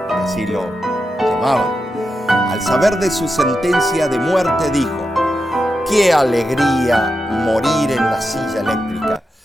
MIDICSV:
0, 0, Header, 1, 2, 480
1, 0, Start_track
1, 0, Key_signature, 1, "minor"
1, 0, Tempo, 726392
1, 81, Time_signature, 6, 3, 24, 8
1, 2960, Tempo, 702576
1, 6157, End_track
2, 0, Start_track
2, 0, Title_t, "Grand piano"
2, 0, Program_c, 0, 0
2, 0, Control_c, 0, 64, 127
2, 0, Note_on_c, 0, 55, 45
2, 0, Note_on_c, 0, 59, 45
2, 0, Note_on_c, 0, 67, 47
2, 0, Note_on_c, 0, 71, 55
2, 0, Note_on_c, 0, 74, 65
2, 0, Note_on_c, 0, 76, 68
2, 0, Note_on_c, 0, 83, 65
2, 0, Note_on_c, 0, 86, 84
2, 0, Note_on_c, 0, 88, 94
2, 62, Note_on_c, 0, 87, 82
2, 70, Note_on_c, 0, 75, 71
2, 72, Note_off_c, 0, 83, 0
2, 72, Note_off_c, 0, 88, 0
2, 72, Note_on_c, 0, 83, 63
2, 80, Note_on_c, 0, 42, 52
2, 81, Note_off_c, 0, 59, 0
2, 92, Control_c, 0, 64, 0
2, 93, Note_off_c, 0, 71, 0
2, 93, Note_off_c, 0, 74, 0
2, 94, Note_off_c, 0, 86, 0
2, 97, Note_off_c, 0, 67, 0
2, 98, Note_off_c, 0, 76, 0
2, 99, Note_off_c, 0, 55, 0
2, 195, Control_c, 0, 64, 127
2, 322, Note_on_c, 0, 57, 43
2, 531, Note_off_c, 0, 75, 0
2, 532, Note_off_c, 0, 83, 0
2, 547, Note_on_c, 0, 83, 87
2, 553, Note_off_c, 0, 87, 0
2, 554, Note_on_c, 0, 71, 62
2, 564, Note_on_c, 0, 59, 51
2, 707, Note_off_c, 0, 57, 0
2, 782, Note_off_c, 0, 71, 0
2, 786, Note_on_c, 0, 81, 77
2, 791, Note_on_c, 0, 78, 61
2, 795, Note_off_c, 0, 83, 0
2, 796, Note_on_c, 0, 69, 57
2, 802, Note_on_c, 0, 57, 48
2, 949, Note_off_c, 0, 59, 0
2, 1023, Note_off_c, 0, 78, 0
2, 1025, Note_off_c, 0, 69, 0
2, 1029, Note_on_c, 0, 83, 86
2, 1033, Note_on_c, 0, 78, 61
2, 1035, Note_on_c, 0, 71, 64
2, 1037, Note_off_c, 0, 81, 0
2, 1042, Note_on_c, 0, 59, 49
2, 1192, Note_off_c, 0, 57, 0
2, 1287, Note_on_c, 0, 57, 47
2, 1433, Note_off_c, 0, 59, 0
2, 1499, Note_off_c, 0, 78, 0
2, 1500, Note_off_c, 0, 71, 0
2, 1505, Note_off_c, 0, 42, 0
2, 1509, Note_off_c, 0, 83, 0
2, 1511, Note_on_c, 0, 90, 110
2, 1519, Note_on_c, 0, 83, 82
2, 1520, Note_on_c, 0, 78, 76
2, 1526, Note_on_c, 0, 43, 57
2, 1531, Note_off_c, 0, 57, 0
2, 1544, Control_c, 0, 64, 0
2, 1662, Control_c, 0, 64, 127
2, 1750, Note_off_c, 0, 78, 0
2, 1750, Note_off_c, 0, 83, 0
2, 1758, Note_on_c, 0, 88, 84
2, 1762, Note_on_c, 0, 83, 65
2, 1764, Note_off_c, 0, 90, 0
2, 1765, Note_on_c, 0, 76, 56
2, 1768, Note_on_c, 0, 55, 51
2, 2014, Note_on_c, 0, 64, 47
2, 2153, Note_off_c, 0, 55, 0
2, 2218, Note_off_c, 0, 83, 0
2, 2220, Note_off_c, 0, 76, 0
2, 2238, Note_on_c, 0, 86, 90
2, 2243, Note_off_c, 0, 88, 0
2, 2246, Note_on_c, 0, 74, 66
2, 2253, Note_on_c, 0, 71, 57
2, 2393, Note_off_c, 0, 64, 0
2, 2464, Note_on_c, 0, 90, 97
2, 2468, Note_off_c, 0, 74, 0
2, 2470, Note_on_c, 0, 83, 72
2, 2472, Note_on_c, 0, 78, 73
2, 2479, Note_on_c, 0, 67, 49
2, 2481, Note_off_c, 0, 86, 0
2, 2631, Note_off_c, 0, 71, 0
2, 2715, Note_on_c, 0, 64, 50
2, 2863, Note_off_c, 0, 67, 0
2, 2925, Note_off_c, 0, 83, 0
2, 2926, Note_off_c, 0, 78, 0
2, 2930, Note_off_c, 0, 43, 0
2, 2940, Note_on_c, 0, 88, 87
2, 2948, Note_off_c, 0, 90, 0
2, 2953, Note_on_c, 0, 76, 57
2, 2953, Note_on_c, 0, 83, 65
2, 2955, Note_off_c, 0, 64, 0
2, 2956, Note_on_c, 0, 40, 61
2, 2973, Control_c, 0, 64, 0
2, 3091, Control_c, 0, 64, 127
2, 3199, Note_on_c, 0, 55, 44
2, 3414, Note_off_c, 0, 76, 0
2, 3414, Note_off_c, 0, 83, 0
2, 3424, Note_on_c, 0, 84, 94
2, 3431, Note_on_c, 0, 72, 71
2, 3434, Note_off_c, 0, 88, 0
2, 3439, Note_on_c, 0, 64, 46
2, 3591, Note_off_c, 0, 55, 0
2, 3666, Note_off_c, 0, 72, 0
2, 3670, Note_on_c, 0, 83, 67
2, 3676, Note_on_c, 0, 71, 52
2, 3677, Note_on_c, 0, 79, 53
2, 3680, Note_off_c, 0, 84, 0
2, 3687, Note_on_c, 0, 59, 50
2, 3834, Note_off_c, 0, 64, 0
2, 3909, Note_off_c, 0, 71, 0
2, 3910, Note_off_c, 0, 79, 0
2, 3924, Note_off_c, 0, 83, 0
2, 3924, Note_on_c, 0, 67, 48
2, 4077, Note_off_c, 0, 59, 0
2, 4170, Note_on_c, 0, 64, 49
2, 4313, Note_off_c, 0, 67, 0
2, 4384, Note_off_c, 0, 40, 0
2, 4392, Note_on_c, 0, 91, 96
2, 4403, Note_on_c, 0, 88, 69
2, 4405, Note_on_c, 0, 79, 74
2, 4407, Note_on_c, 0, 40, 54
2, 4410, Note_off_c, 0, 64, 0
2, 4423, Control_c, 0, 64, 0
2, 4528, Control_c, 0, 64, 127
2, 4630, Note_off_c, 0, 88, 0
2, 4631, Note_off_c, 0, 79, 0
2, 4631, Note_on_c, 0, 90, 85
2, 4641, Note_on_c, 0, 78, 67
2, 4642, Note_off_c, 0, 91, 0
2, 4649, Note_on_c, 0, 55, 44
2, 4889, Note_on_c, 0, 59, 39
2, 4895, Note_on_c, 0, 64, 43
2, 5033, Note_off_c, 0, 55, 0
2, 5095, Note_off_c, 0, 78, 0
2, 5103, Note_off_c, 0, 59, 0
2, 5104, Note_off_c, 0, 40, 0
2, 5106, Note_off_c, 0, 64, 0
2, 5118, Note_off_c, 0, 90, 0
2, 5119, Note_on_c, 0, 88, 85
2, 5128, Note_on_c, 0, 84, 64
2, 5129, Note_on_c, 0, 76, 66
2, 5135, Note_on_c, 0, 33, 51
2, 5138, Control_c, 0, 64, 0
2, 5266, Control_c, 0, 64, 127
2, 5344, Note_off_c, 0, 88, 0
2, 5345, Note_off_c, 0, 76, 0
2, 5345, Note_off_c, 0, 84, 0
2, 5346, Note_on_c, 0, 91, 90
2, 5353, Note_on_c, 0, 79, 70
2, 5355, Note_on_c, 0, 88, 67
2, 5361, Note_on_c, 0, 57, 47
2, 5592, Note_on_c, 0, 60, 36
2, 5594, Note_on_c, 0, 64, 40
2, 5736, Note_off_c, 0, 57, 0
2, 5801, Note_off_c, 0, 79, 0
2, 5802, Note_off_c, 0, 88, 0
2, 5807, Note_off_c, 0, 60, 0
2, 5808, Note_off_c, 0, 64, 0
2, 5814, Note_off_c, 0, 33, 0
2, 5815, Note_on_c, 0, 90, 66
2, 5824, Note_off_c, 0, 91, 0
2, 5824, Note_on_c, 0, 78, 51
2, 5826, Note_on_c, 0, 86, 52
2, 5830, Note_on_c, 0, 38, 48
2, 5842, Control_c, 0, 64, 0
2, 5972, Control_c, 0, 64, 127
2, 6054, Note_off_c, 0, 78, 0
2, 6056, Note_off_c, 0, 86, 0
2, 6062, Note_on_c, 0, 88, 78
2, 6068, Note_off_c, 0, 90, 0
2, 6073, Note_on_c, 0, 76, 55
2, 6080, Note_on_c, 0, 57, 38
2, 6157, Note_off_c, 0, 38, 0
2, 6157, Note_off_c, 0, 57, 0
2, 6157, Note_off_c, 0, 76, 0
2, 6157, Note_off_c, 0, 88, 0
2, 6157, End_track
0, 0, End_of_file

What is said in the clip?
que así lo llamaban, al saber de su sentencia de muerte dijo, qué alegría morir en la silla eléctrica.